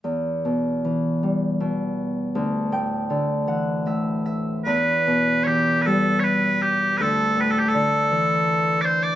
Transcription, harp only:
X:1
M:3/4
L:1/8
Q:1/4=79
K:Em
V:1 name="Harp"
z6 | z g2 f e e | z6 | z6 |]
V:2 name="Harp" clef=bass
E,, B,, E, G, B,,2 | D,, A,, D, E, A,,2 | E,, B,, E, G,3 | D,, A,, D, E,3 |]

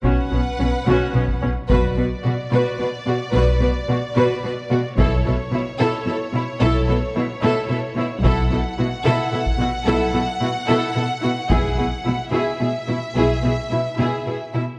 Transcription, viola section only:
X:1
M:6/8
L:1/8
Q:3/8=73
K:Bdor
V:1 name="Viola section"
[CF] [B,C] C [CF] [B,C] C | F F F F F F | F F F F F F | E E E E E E |
E E E E E E | E E E E E E | E E E E E E | E E E E E E |
E E E E E E |]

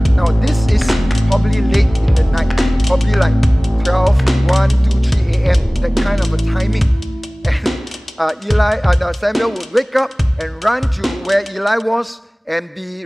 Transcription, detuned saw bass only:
X:1
M:4/4
L:1/8
Q:"Swing 16ths" 1/4=142
K:Am
V:1 name="Detuned saw bass" clef=bass
A,,,3 E,,,2 A,,,3 | A,,,3 E,,,2 A,,,3- | A,,,3 C,,3 B,,,2 | A,,,3 E,,,2 A,,,3 |
z8 | z8 | z8 |]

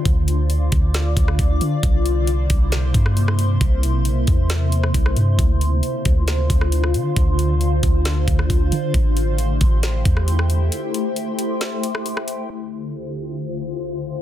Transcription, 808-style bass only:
X:1
M:4/4
L:1/16
Q:1/4=135
K:Dm
V:1 name="808-style bass" clef=bass
D,,6 D,,4 D,,2 D,,2 D,2 | C,,6 C,,4 G,,6 | C,,3 B,,,3/2 C,,3/2 E,,6 C,,2 G,,2 | D,,4 z2 D,,4 D,,4 D,2 |
D,,6 D,,4 D,,2 D,,2 D,2 | A,,,6 A,,,4 E,,6 | z16 | z16 |]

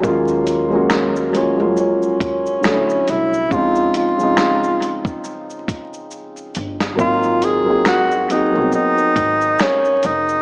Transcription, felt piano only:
X:1
M:4/4
L:1/16
Q:"Swing 16ths" 1/4=69
K:Abmix
V:1 name="Felt piano"
[G,A,B,DF]2 z [G,A,B,DG]2 z [G,A,B,DF] [F,G,A,B,DF]4- [F,G,A,B,DF] [=D,^F,=A,^C=D=E]3 z | [D,F,A,CE]2 z [D,F,A,CE]6 z6 z | [G,B,CEF]2 z [G,B,CEA]2 z [G,B,CEA] [G,B,_C=CEG]6 z3 |]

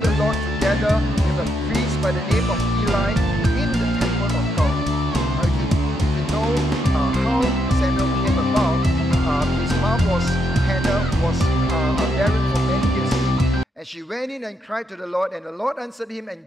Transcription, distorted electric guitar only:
X:1
M:4/4
L:1/16
Q:1/4=106
K:Cmix
V:1 name="Distorted electric guitar" clef=bass
[D,A,D]4 [D,A,D]4 [D,A,D]2 [A,D]2 [D,A,D]4 | [B,,F,B,]4 [B,,F,B,]4 [B,,F,B,]2 [F,B,]2 [B,,F,B,]4 | [D,A,D]4 [D,A,D]4 [D,A,D]2 [A,D]2 [D,A,D]4 | [C,G,C] [G,C] [C,G,C] [G,C] [C,G,C]2 [C,G,C]3 [G,C] [C,G,C] [G,C] [C,G,C]2 [C,G,C] [G,C] |
[F,,C,F,] [C,F,] [F,,C,F,] [C,F,] [F,,C,F,]2 [F,,C,F,]3 [C,F,] [F,,C,F,] [C,F,] [F,,C,F,]2 [F,,C,F,] [C,F,] | [C,G,C] [G,C] [C,G,C] [G,C] [C,G,C]2 [C,G,C]3 [G,C] [C,G,C] [G,C] [C,G,C]2 [C,G,C] [G,C] |]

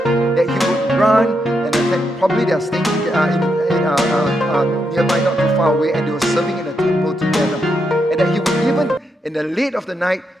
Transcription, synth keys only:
X:1
M:4/4
L:1/16
Q:1/4=107
K:Ebdor
V:1 name="Synth keys" clef=bass
[D,B,F]2 z [D,B,C]2 z [D,B,C]2 z2 [D,B,F] z [D,B,C]2 z2 | [E,G,F]2 z [E,G,E]2 z [E,G,F]2 z2 [E,G,F] z [E,G,F]2 [D,A,F]2- | [D,A,F]2 z [D,A,F]2 z [D,A,E]2 z2 [D,A,F] z [D,A,F]2 z2 | [E,G,F]2 z [E,G,E]2 z [E,G,F]2 z2 [E,G,F] z [E,G,F]2 z2 |]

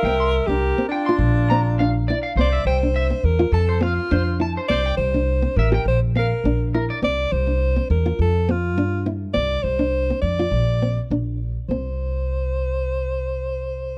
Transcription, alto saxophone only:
X:1
M:4/4
L:1/16
Q:1/4=103
K:Cmix
V:1 name="Alto saxophone"
B3 G3 D8 z2 | d2 c4 B2 A2 F4 z2 | d2 c4 B2 c2 B4 z2 | d2 c4 B2 A2 F4 z2 |
d2 c4 d6 z4 | c16 |]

